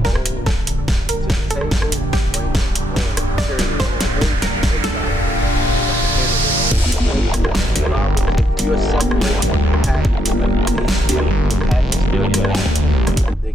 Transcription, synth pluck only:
X:1
M:4/4
L:1/8
Q:1/4=144
K:Gm
V:1 name="Synth pluck"
B z A3 B z A- | A2 G6 | d z c3 B z A | z8 |
z8 | z8 | z8 | z8 |]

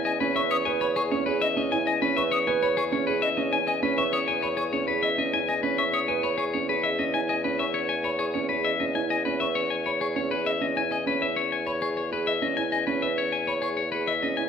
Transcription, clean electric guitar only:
X:1
M:6/4
L:1/8
Q:1/4=199
K:E
V:1 name="Clean electric guitar"
d B e c g c G c B e d g | d B e c g c G c B e d g | d B e c g c G c B e d g | d B e c g c G c B e d g |
d B e c g c G c B e d g | d B e c g c G c B e d g | d B e c g c G c B e d g | d B e c g c G c B e d g |]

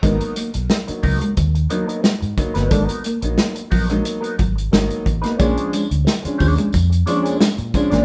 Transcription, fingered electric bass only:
X:1
M:4/4
L:1/16
Q:1/4=89
K:Abmix
V:1 name="Fingered electric bass" clef=bass
A,,, z2 _C,, z2 D,, z E,,2 z3 A,, z =G,,, | A,,, z2 B,,, z2 B,,,2 z2 A,,,2 A,,, z =A,,, z | B,,, z2 =D,, z2 E,, z F,,2 z3 B,, z =A,,, |]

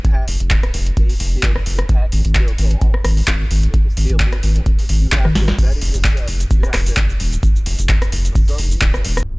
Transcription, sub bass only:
X:1
M:4/4
L:1/16
Q:"Swing 16ths" 1/4=130
K:Fm
V:1 name="Sub bass" clef=bass
z2 F,,, F,,, z2 F,,, z3 F,,, z F,,, z F,,, z | z2 A,,, A,,, z2 A,,, z3 A,,, z A,,, z A,,, z | z2 A,,, A,,, z2 A,,, z3 A,,, z _G,,, z A,,, z | z2 F,,, F,,, z2 F,,, z3 F,,, z F,,, z E,,, z |
z2 F,,, F,,, z2 F,,, z3 F,,, z F,,, z E,,, z |]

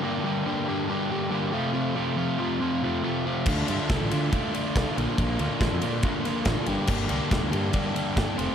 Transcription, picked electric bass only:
X:1
M:4/4
L:1/16
Q:1/4=140
K:Gdor
V:1 name="Picked electric bass" clef=bass
z16 | z16 | D,,2 G,, z C,, A,,, D,2 z4 C,, z B,,, z | B,,,2 D,, z A,,, F,, B,,2 z4 A,,, z G,,, z |
G,,,2 C,, z E,,, D,, G,,2 z4 G,,, z F,,, z |]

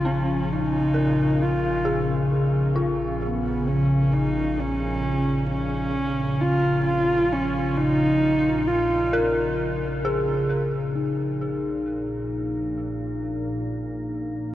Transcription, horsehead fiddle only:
X:1
M:4/4
L:1/8
Q:1/4=66
K:Bbm
V:1 name="Horsehead fiddle"
D E2 F2 z2 _C | D E D2 D2 F F | D E2 F2 z3 | z8 |]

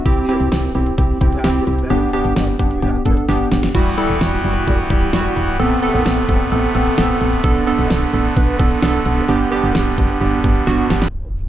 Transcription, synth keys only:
X:1
M:4/4
L:1/8
Q:1/4=130
K:Em
V:1 name="Synth keys"
[CEG] [CEG] [CEG] [CEG] [CEG] [CEG] [CEG] [CEG] | [B,DG] [B,DG] B, [B,DG] [B,DG] [B,DA] [B,DG] [B,DG] | [G,EF] [G,EA] [G,EF] [G,EF] [G,EF] [G,EG] [G,EF] [G,EF] | [B,CA] [B,CA] [B,CA] [B,CA] [B,CA] [B,CA] [B,CA] [B,CA] |
[B,DA] [B,DA] [B,DA] [B,DA] [B,DB] [B,DA] [B,DA] [B,DA] | [B,DG] [B,DG] [B,DG] [B,DG] [B,DG] [B,DG] [B,DF] [B,DG] |]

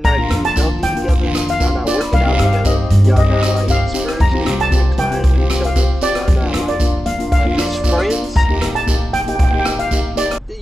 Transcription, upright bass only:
X:1
M:4/4
L:1/8
Q:"Swing 16ths" 1/4=116
K:Bb
V:1 name="Upright bass" clef=bass
B,,, F,,2 F,,4 z | C,, G,,2 G,,4 z | F,, C,,2 C,,4 z | F,, F,,2 F,,4 z |
E,, B,,,2 B,,,4 z |]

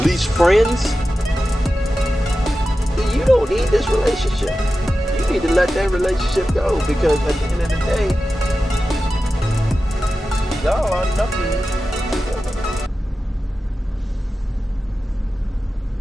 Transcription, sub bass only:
X:1
M:4/4
L:1/16
Q:"Swing 16ths" 1/4=149
K:A
V:1 name="Sub bass" clef=bass
A,,,3 A,,,3 A,,,3 A,,,4 A,,,3 | A,,,3 A,,,3 A,,,3 A,,,4 A,,,3 | F,,,3 F,,,3 F,,,3 F,,,4 F,,,3 | E,,,3 E,,,3 E,,,3 E,,,4 E,,,3 |
A,,,3 A,,,3 A,,,3 A,,,4 A,,,3 | A,,,3 A,,,3 A,,,3 A,,,4 A,,3 | F,,,3 F,,,3 F,,,3 F,,,4 F,,,3 | z16 |]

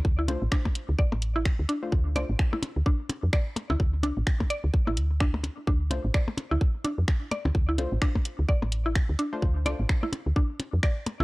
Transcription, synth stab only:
X:1
M:4/4
L:1/16
Q:"Swing 16ths" 1/4=128
K:Dm
V:1 name="Synth stab"
z2 [A,DFc] z12 [A,DFc] | z2 [A,DFc] z12 z | z16 | z2 [A,DFc] z12 z |
z2 [A,DFc] z12 [A,DFc] | z2 [A,DFc] z12 z |]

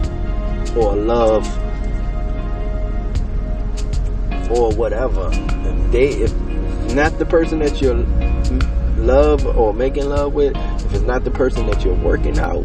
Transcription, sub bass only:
X:1
M:4/4
L:1/16
Q:"Swing 16ths" 1/4=77
K:Ebm
V:1 name="Sub bass" clef=bass
F,,, z12 z3 | E,,, z8 z E,,,3 G,,,3 | E,,, z6 z B,,,8 | F,,, z8 z F,,,3 A,,,3 |]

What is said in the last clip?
or love, or whatever. If they, if not the person that you're love or making love with, if it's not the person that you're working out